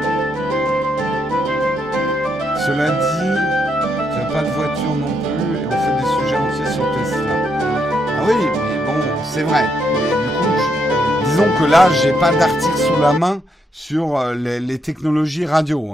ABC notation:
X:1
M:12/8
L:1/16
Q:3/8=127
K:Dmix
V:1 name="Accordion"
A4 B2 c4 c2 A4 B2 c4 A2 | c4 d2 e2 f4 e4 f2 g4 e2 | d2 e4 d6 z12 | G4 B2 c2 A4 G2 B4 A4 G2 |
F2 d2 B2 A3 B c2 d8 z4 | A4 c2 d2 B4 A2 c4 B4 A2 | A4 B2 c4 c2 A4 B2 c2 B2 A2 |]
V:2 name="Fiddle"
z24 | z24 | z24 | z24 |
z24 | A4 c2 d2 B4 A2 c4 B4 A2 | A4 B2 c4 c2 A4 B2 c2 B2 A2 |]
V:3 name="Twelve-string acoustic guitar"
[C,E,G,CG]2 [G,CG]2 [E,G,CG]2 [C,E,G,CG]2 [E,G,CG]2 [G,CG]2 [C,E,G,CG]2 [G,CG]2 [E,G,CG]2 [C,E,G,CG]2 [E,G,CG]2 [G,CG]2 | [C,E,G,CG]2 [G,CG]2 [E,G,CG]2 [C,E,G,CG]2 [E,G,CG]2 [G,CG]2 [C,E,G,CG]2 [G,CG]2 [E,G,CG]2 [C,E,G,CG]2 [E,G,CG]2 [G,CG]2 | [G,A,B,D]2 [A,B,D]2 [G,A,B,D]2 [G,A,B,D]2 [G,A,B,D]2 [A,B,D]2 [G,A,B,D]2 [A,B,D]2 [G,A,B,D]2 [G,A,B,D]2 [G,A,B,D]2 [A,B,D]2 | [C,E,G,CG]2 [G,CG]2 [E,G,CG]2 [C,E,G,CG]2 [E,G,CG]2 [G,CG]2 [C,E,G,CG]2 [G,CG]2 [E,G,CG]2 [C,E,G,CG]2 [E,G,CG]2 [CG]2 |
[D,,A,,D,A,DF]2 [D,A,DF]2 [D,A,DF]2 [D,,A,,D,A,DF]2 [D,A,DF]2 [D,A,DF]2 [D,,A,,D,A,DF]2 [D,A,DF]2 [D,A,DF]2 [D,,A,,D,A,DF]2 [D,A,DF]2 [D,A,DF]2 | [D,,A,,D,A,DF]2 [D,A,DF]2 [D,A,DF]2 [D,,A,,D,A,DF]2 [D,A,DF]2 [D,A,DF]2 [D,,A,,D,A,DF]2 [D,A,DF]2 [D,A,DF]2 [D,,A,,D,A,DF]2 [D,A,DF]2 [D,A,DF]2 | [A,,E,A,CG]2 [A,CG]2 [E,A,CG]2 [A,,E,A,CG]2 [E,A,CG]2 [A,CG]2 [A,,E,A,CG]2 [A,CG]2 [E,A,CG]2 [A,,E,A,CG]2 [E,A,CG]2 [A,CG]2 |]
V:4 name="Cello" clef=bass
D,,24 | D,,24- | D,,24- | D,,24- |
D,,24 | D,,24- | D,,24 |]